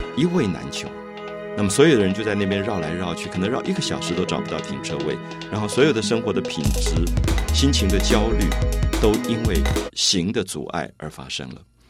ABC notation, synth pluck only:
X:1
M:4/4
L:1/16
Q:1/4=145
K:G#m
V:1 name="Synth pluck"
z16 | z16 | E B E z G E z e G B G, z G G, E B | E z G E z e G B G, z G, B B B, B g |
G, B G B B, B G z G z B, B D z G, B | G B B, B G z G z B, B D z G, B G B |]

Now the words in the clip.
一位难求，那么所有的人就在那边绕来绕去，可能绕一个小时都找不到停车位。然后所有的生活的品质、心情的焦虑，都因为行的阻碍而发生了。